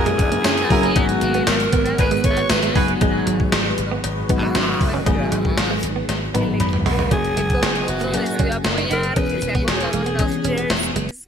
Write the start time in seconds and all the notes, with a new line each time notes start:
Already playing: F#2 F#3 A#3 C#4 E4 G#4 A#4
0.06 G#3, closed hi-hat
0.19 F#2, muted clean electric guitar stroke, kick, closed hi-hat
0.32 A#3, closed hi-hat
0.44 F#2 C#4, snare, closed hi-hat, tambourine, cowbell
0.57 closed hi-hat
0.70 F#1 F#3 A#3 C#4 E4 F#4 A#4, muted clean electric guitar stroke, kick, open hi-hat
0.83 A#3, closed hi-hat
0.96 G#1 F#3 G#3 B3 D#4 F#4 G#4, kick, closed hi-hat, cowbell
1.09 closed hi-hat
1.21 G#1, muted clean electric guitar stroke, closed hi-hat
1.34 B3, closed hi-hat
1.47 G#1 A#4, snare, closed hi-hat, tambourine, cowbell
1.60 closed hi-hat
1.73 G#1 B3, kick, closed hi-hat
1.86 closed hi-hat
1.98 G#1 F#4 G#4 B4, kick, closed hi-hat, cowbell
2.11 G#3, closed hi-hat
2.24 G#1 C#5, muted clean electric guitar stroke, kick, closed hi-hat
2.37 B3, closed hi-hat
2.49 G#1 B4, muted clean electric guitar stroke, snare, closed hi-hat, tambourine, cowbell
2.63 G#3, closed hi-hat
2.75 F#1 F#3 G#3 B3 D#4 F#4 G#4 B4, kick, open hi-hat
2.88 closed hi-hat
3.01 G#1 F#3 G#3 B3 D#4 F#4 G#4 B4, kick, closed hi-hat, cowbell
3.27 G#1 F#3, closed hi-hat
3.40 muted clean electric guitar stroke, kick
3.52 G#1 G#3, snare, closed hi-hat, cowbell
3.66 muted clean electric guitar stroke
3.78 G#1, closed hi-hat
3.91 B3
4.04 G#1, muted clean electric guitar stroke, closed hi-hat, cowbell
4.29 G#1 F#3 B3 D#4 F#4, kick, closed hi-hat
4.43 D#4
4.55 G#1 C#4, snare, closed hi-hat, cowbell
4.81 F#1, muted clean electric guitar stroke, kick, open hi-hat
4.94 C#4
5.06 G#1 F#3 G#3 B3 D#4 G#4, kick, closed hi-hat, cowbell
5.32 G#1 F#3, closed hi-hat
5.45 muted clean electric guitar stroke, kick
5.57 G#1, snare, closed hi-hat, cowbell
5.71 G#3
5.83 G#1, muted clean electric guitar stroke, closed hi-hat
5.96 B3
6.09 G#1, snare, closed hi-hat, cowbell
6.34 G#1 F#3 B3 D#4 B4, closed hi-hat, high tom
6.60 G#1 B5, muted clean electric guitar stroke, closed hi-hat, mid tom, cowbell
6.73 mid tom
6.86 E1 G#3 F#5, floor tom, open hi-hat
6.99 G#3, floor tom
7.11 F#1 F#3 A#3 C#4 G#4, kick, closed hi-hat, cowbell
7.25 closed hi-hat
7.37 F#1 G#3, closed hi-hat
7.50 muted clean electric guitar stroke, kick, closed hi-hat
7.63 F#1 A#3, snare, closed hi-hat, cowbell
7.75 muted clean electric guitar stroke, closed hi-hat
7.88 F#1 F#4, closed hi-hat
8.01 A#3, closed hi-hat
8.13 F#3 A#3 C#4 F#4 G#4, closed hi-hat, cowbell
8.26 closed hi-hat
8.39 F#1 C#4, kick, closed hi-hat
8.52 closed hi-hat
8.64 F#1, muted clean electric guitar stroke, snare, closed hi-hat, cowbell
8.78 D#4, closed hi-hat
8.91 F#1 D#4 A#4, closed hi-hat
9.03 closed hi-hat
9.16 E1 E3 B3 C#4 G#4 B4, kick, closed hi-hat, cowbell
9.29 closed hi-hat
9.42 E1, muted clean electric guitar stroke, closed hi-hat
9.55 B3, kick, closed hi-hat
9.68 E1 G#4, muted clean electric guitar stroke, snare, closed hi-hat, cowbell
9.80 closed hi-hat
9.93 E1 G#3, closed hi-hat
10.06 B3, closed hi-hat
10.19 E3 B3 C#4 G#4, muted clean electric guitar stroke, kick, closed hi-hat, cowbell
10.32 closed hi-hat
10.44 E1 C#4, closed hi-hat
10.58 B3, closed hi-hat
10.70 E1, snare, closed hi-hat, cowbell
10.83 closed hi-hat
10.96 F#1 G#3, closed hi-hat